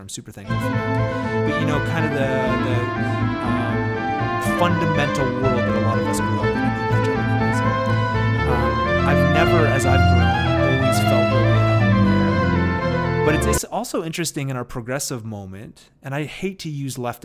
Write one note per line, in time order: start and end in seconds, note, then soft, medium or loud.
0.44 2.41 A3 medium
0.44 2.42 C4 medium
0.44 2.42 E4 medium
0.44 0.60 C6 medium
0.48 0.57 A1 medium
0.48 0.56 A2 medium
0.48 0.71 A2 medium
0.48 0.60 A3 medium
0.48 0.60 C5 medium
0.48 0.55 C5 medium
0.61 0.74 C4 medium
0.61 0.74 B4 medium
0.61 0.75 B4 medium
0.61 0.74 B5 medium
0.73 0.81 A1 medium
0.73 0.81 A2 medium
0.73 0.96 A2 medium
0.73 0.86 A3 medium
0.73 1.00 A4 medium
0.73 0.98 A4 medium
0.73 0.97 A5 medium
0.86 0.98 C4 medium
0.98 1.06 A1 medium
0.98 1.06 A2 medium
0.98 1.21 A2 medium
0.98 1.10 A3 medium
0.98 1.13 C5 medium
0.98 1.11 C5 medium
0.98 1.10 C6 medium
1.10 1.23 C4 medium
1.10 1.23 B4 medium
1.10 1.23 B5 medium
1.23 1.31 A1 medium
1.23 1.31 A2 medium
1.23 1.45 A2 medium
1.23 1.35 A3 medium
1.23 1.47 A4 medium
1.23 1.48 A4 medium
1.23 1.47 A5 loud
1.35 1.48 C4 medium
1.47 1.56 A1 medium
1.47 1.55 A2 medium
1.47 1.70 A2 medium
1.47 1.59 A3 medium
1.47 1.60 D5 medium
1.47 1.61 D5 medium
1.47 1.52 D6 loud
1.60 1.72 C4 medium
1.60 1.73 C5 medium
1.60 1.67 C5 medium
1.60 1.65 C6 medium
1.72 1.81 A1 medium
1.72 1.95 A2 medium
1.72 1.81 A2 medium
1.72 1.85 A3 medium
1.72 1.97 B4 medium
1.72 1.84 B4 medium
1.72 1.97 B5 medium
1.85 1.97 C4 medium
1.96 2.05 A1 medium
1.96 2.19 A2 medium
1.96 2.05 A2 medium
1.96 2.09 A3 medium
1.96 2.02 A4 medium
1.96 2.10 A4 medium
1.96 2.09 A5 loud
2.10 2.22 C4 medium
2.10 2.15 G4 medium
2.10 2.24 G4 medium
2.10 2.22 G5 medium
2.21 2.30 A1 medium
2.21 2.44 A2 medium
2.21 2.30 A2 medium
2.21 2.34 A3 medium
2.21 2.47 A4 medium
2.21 2.47 A5 medium
2.34 2.47 C4 medium
2.41 4.37 B3 medium
2.41 4.38 D4 medium
2.41 4.39 F4 medium
2.46 2.54 A1 medium
2.46 2.68 A2 medium
2.46 2.55 A2 medium
2.46 2.58 B3 medium
2.46 2.59 F4 medium
2.46 2.58 F4 medium
2.46 2.59 F5 loud
2.59 2.72 D4 medium
2.59 2.64 E4 medium
2.59 2.72 E4 medium
2.59 2.72 E5 medium
2.70 2.79 A1 medium
2.70 2.93 A2 medium
2.70 2.79 A2 medium
2.70 2.84 B3 medium
2.70 2.97 F4 medium
2.70 2.98 F4 medium
2.70 2.96 F5 medium
2.83 2.96 D4 medium
2.95 3.04 A1 medium
2.95 3.18 A2 medium
2.95 3.04 A2 medium
2.95 3.08 B3 medium
2.95 3.09 G4 medium
2.95 3.08 G4 medium
2.95 3.09 G5 loud
3.09 3.21 D4 medium
3.09 3.21 F4 medium
3.09 3.23 F4 medium
3.09 3.21 F5 medium
3.20 3.29 A1 medium
3.20 3.43 A2 medium
3.20 3.29 A2 medium
3.20 3.33 B3 medium
3.20 3.45 E4 medium
3.20 3.45 E5 medium
3.33 3.46 D4 medium
3.45 3.54 A1 medium
3.45 3.67 A2 medium
3.45 3.54 A2 medium
3.45 3.57 B3 medium
3.45 3.58 F4 medium
3.45 3.59 F4 medium
3.45 3.58 F5 medium
3.58 3.70 D4 medium
3.58 3.70 G4 medium
3.58 3.72 G4 medium
3.58 3.71 G5 medium
3.69 3.78 A1 medium
3.69 3.92 A2 medium
3.69 3.78 A2 medium
3.69 3.83 B3 medium
3.69 3.94 A4 medium
3.69 3.95 A4 medium
3.69 3.94 A5 medium
3.83 3.95 D4 medium
3.94 4.03 A1 medium
3.94 4.17 A2 medium
3.94 4.03 A2 medium
3.94 4.07 B3 medium
3.94 4.19 G4 medium
3.94 4.21 G4 medium
3.94 4.19 G5 loud
4.08 4.20 D4 medium
4.19 4.28 A1 medium
4.19 4.28 A2 medium
4.19 4.42 A2 medium
4.19 4.32 B3 medium
4.19 4.44 F4 medium
4.19 4.45 F4 medium
4.19 4.45 F5 medium
4.32 4.45 D4 medium
4.40 6.35 B3 medium
4.40 6.36 D4 medium
4.40 6.36 E4 medium
4.40 4.56 D5 medium
4.44 4.53 G#1 medium
4.44 4.52 G#2 medium
4.44 4.67 G#2 medium
4.44 4.56 E4 medium
4.44 4.59 D5 loud
4.44 4.50 D6 loud
4.56 4.69 D4 medium
4.56 4.69 C5 medium
4.56 4.70 C5 medium
4.56 4.62 C6 medium
4.68 4.77 G#1 medium
4.68 4.76 G#2 medium
4.68 4.91 G#2 medium
4.68 4.81 E4 medium
4.68 4.93 B4 medium
4.68 4.94 B5 loud
4.82 4.94 D4 medium
4.93 5.02 G#1 medium
4.93 5.02 G#2 medium
4.93 5.16 G#2 medium
4.93 5.05 E4 medium
4.93 5.05 D5 medium
4.93 5.06 D5 medium
4.93 5.06 D6 loud
5.06 5.19 D4 medium
5.06 5.18 C5 medium
5.06 5.17 C5 medium
5.06 5.19 C6 medium
5.18 5.27 G#1 medium
5.18 5.26 G#2 medium
5.18 5.40 G#2 medium
5.18 5.31 E4 medium
5.18 5.43 B4 medium
5.18 5.29 B4 medium
5.18 5.28 B5 loud
5.31 5.43 D4 medium
5.42 5.51 G#1 medium
5.42 5.50 G#2 medium
5.42 5.65 G#2 medium
5.42 5.55 E4 medium
5.42 5.48 E5 medium
5.42 5.55 E5 loud
5.42 5.49 E6 loud
5.55 5.68 D4 medium
5.55 5.67 D5 medium
5.55 5.70 D5 medium
5.55 5.61 D6 medium
5.67 5.76 G#1 medium
5.67 5.75 G#2 medium
5.67 5.90 G#2 medium
5.67 5.80 E4 medium
5.67 5.91 C5 medium
5.67 5.93 C5 medium
5.67 5.92 C6 loud
5.80 5.92 D4 medium
5.92 6.00 G#1 medium
5.92 6.14 G#2 medium
5.92 6.00 G#2 medium
5.92 6.04 E4 medium
5.92 6.04 B4 medium
5.92 5.99 B4 medium
5.92 6.04 B5 loud
6.04 6.17 D4 medium
6.04 6.16 A4 medium
6.04 6.11 A4 medium
6.04 6.18 A5 medium
6.16 6.25 G#1 medium
6.16 6.25 G#2 medium
6.16 6.39 G#2 medium
6.16 6.29 E4 medium
6.16 6.41 B4 medium
6.16 6.29 B4 medium
6.16 6.42 B5 loud
6.29 6.41 D4 medium
6.37 8.32 C4 medium
6.37 8.32 E4 medium
6.37 8.33 A4 medium
6.41 6.49 A1 medium
6.41 6.63 A2 medium
6.41 6.49 A2 medium
6.41 6.53 A3 medium
6.41 6.53 A4 medium
6.41 6.48 A4 loud
6.41 6.54 A5 loud
6.53 6.66 C4 medium
6.53 6.66 G4 medium
6.53 6.69 G4 medium
6.53 6.67 G5 loud
6.65 6.73 A1 medium
6.65 6.74 A2 medium
6.65 6.88 A2 medium
6.65 6.78 A3 medium
6.65 6.90 A4 medium
6.65 6.91 A4 medium
6.65 6.91 A5 loud
6.78 6.90 C4 medium
6.90 6.98 A1 medium
6.90 6.98 A2 medium
6.90 7.12 A2 medium
6.90 7.02 A3 medium
6.90 7.03 B4 loud
6.90 7.05 B4 medium
6.90 7.03 B5 loud
7.02 7.15 C4 medium
7.02 7.15 A4 medium
7.02 7.17 A4 medium
7.02 7.15 A5 medium
7.14 7.22 A1 medium
7.14 7.23 A2 medium
7.14 7.37 A2 medium
7.14 7.27 A3 medium
7.14 7.23 G4 medium
7.14 7.39 G4 medium
7.14 7.40 G5 loud
7.28 7.40 C4 medium
7.39 7.47 A1 medium
7.39 7.47 A2 medium
7.39 7.62 A2 medium
7.39 7.51 A3 medium
7.39 7.44 A4 medium
7.39 7.55 A4 loud
7.39 7.52 A5 loud
7.51 7.64 C4 medium
7.51 7.64 B4 medium
7.51 7.67 B4 medium
7.51 7.65 B5 medium
7.64 7.72 A1 medium
7.64 7.72 A2 medium
7.64 7.86 A2 medium
7.64 7.77 A3 medium
7.64 7.89 C5 medium
7.64 7.91 C5 medium
7.64 7.88 C6 loud
7.77 7.89 C4 medium
7.88 7.97 A1 medium
7.88 7.96 A2 medium
7.88 8.11 A2 medium
7.88 8.00 A3 medium
7.88 7.96 B4 medium
7.88 8.13 B4 medium
7.88 8.13 B5 loud
8.01 8.13 C4 medium
8.13 8.22 A1 medium
8.13 8.21 A2 medium
8.13 8.36 A2 medium
8.13 8.25 A3 medium
8.13 8.36 A4 medium
8.13 8.37 A4 medium
8.13 8.36 A5 loud
8.26 8.38 C4 medium
8.34 8.83 D2 medium
8.34 10.28 D4 medium
8.34 10.28 F4 medium
8.34 10.29 A4 medium
8.34 8.50 A4 loud
8.34 8.43 A4 loud
8.34 8.43 A5 loud
8.38 8.83 D2 medium
8.38 8.84 D2 medium
8.38 10.30 F4 medium
8.50 8.62 B4 medium
8.50 8.63 B4 medium
8.50 8.62 B5 loud
8.61 8.87 C5 medium
8.61 8.86 C5 loud
8.61 8.86 C6 loud
8.86 9.35 F1 medium
8.86 9.34 F2 medium
8.86 9.32 F2 medium
8.86 8.98 D5 loud
8.86 8.99 D5 loud
8.86 8.99 D6 loud
8.98 9.11 E5 medium
8.98 9.04 E5 loud
8.98 9.05 E6 medium
9.10 9.34 D5 medium
9.10 9.35 D5 medium
9.10 9.36 D6 loud
9.34 9.83 A1 medium
9.34 9.83 A2 medium
9.34 9.81 A2 medium
9.34 9.48 F5 loud
9.34 9.48 F6 loud
9.46 9.60 E5 medium
9.46 9.61 E6 loud
9.59 9.83 D5 loud
9.59 9.68 D5 medium
9.59 9.85 D6 loud
9.83 10.33 F1 medium
9.83 10.29 F2 medium
9.83 10.33 F2 medium
9.83 10.22 F5 loud
9.83 10.21 F5 medium
9.83 10.22 F6 loud
10.21 10.33 G5 medium
10.21 10.34 G5 loud
10.21 10.34 G6 loud
10.30 10.82 E1 medium
10.30 10.82 E2 medium
10.30 11.27 B3 medium
10.30 11.28 E4 medium
10.30 10.47 G#5 loud
10.34 10.79 E2 medium
10.34 10.81 E4 medium
10.34 10.46 G#5 loud
10.34 10.46 G#6 loud
10.46 10.59 E5 medium
10.46 10.51 E5 medium
10.46 10.52 E6 loud
10.57 10.84 D5 medium
10.57 10.66 D5 loud
10.57 10.83 D6 loud
10.82 11.31 G#1 medium
10.82 11.28 G#2 medium
10.82 11.31 G#2 medium
10.82 12.27 E4 medium
10.82 10.94 E5 loud
10.82 10.96 E5 loud
10.82 10.95 E6 loud
10.94 11.08 F5 medium
10.94 11.07 F5 loud
10.94 11.07 F6 loud
11.07 11.31 E5 medium
11.07 11.32 E5 medium
11.07 11.32 E6 loud
11.28 11.80 A1 medium
11.28 11.80 A2 medium
11.28 12.25 A3 medium
11.28 12.26 C4 medium
11.28 12.27 E4 medium
11.28 11.45 C5 loud
11.28 11.44 C6 loud
11.32 11.77 A2 medium
11.32 11.37 C5 medium
11.44 11.56 D5 medium
11.44 11.57 D5 medium
11.44 11.57 D6 medium
11.55 11.79 E5 loud
11.55 11.81 E5 medium
11.55 11.81 E6 loud
11.80 12.30 G1 medium
11.80 12.26 G2 medium
11.80 12.29 G2 medium
11.80 11.94 D5 medium
11.80 11.94 D6 loud
11.93 12.05 C5 medium
11.93 12.06 C6 medium
12.05 12.30 B4 medium
12.05 12.33 B4 medium
12.05 12.30 B5 loud
12.26 12.76 A3 medium
12.26 12.77 C4 medium
12.26 13.26 F4 medium
12.30 12.79 F1 medium
12.30 12.76 F2 medium
12.30 12.79 F2 medium
12.30 13.28 F4 medium
12.30 12.42 C5 loud
12.30 12.45 C5 loud
12.30 12.42 C6 loud
12.43 12.55 B4 medium
12.43 12.58 B4 medium
12.43 12.56 B5 loud
12.55 12.80 A4 medium
12.55 12.80 A5 loud
12.79 13.29 E1 medium
12.79 13.25 E2 medium
12.79 13.28 E2 medium
12.79 12.92 C5 medium
12.79 12.86 C5 medium
12.79 12.92 C6 loud
12.92 12.97 B4 medium
12.92 13.06 B4 medium
12.92 13.05 B5 medium
13.05 13.29 A4 medium
13.05 13.31 A4 medium
13.05 13.30 A5 loud
13.24 13.58 A3 medium
13.24 13.58 D4 medium
13.24 13.58 F4 medium
13.29 13.58 D2 medium
13.29 13.58 F4 medium
13.29 13.42 D5 medium
13.29 13.43 D5 loud
13.29 13.42 D6 loud
13.42 13.54 C5 medium
13.42 13.53 C5 medium
13.42 13.55 C6 medium
13.54 13.58 B4 medium
13.54 13.58 B5 medium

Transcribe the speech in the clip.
I'm super thankful for them. But you know kind of the the um, fundamental world that a lot of us grew up in in evangelicalism. Um, I've never, as I've grown, always felt really at home there. But it is also interesting in our progressive moment, and I hate to use left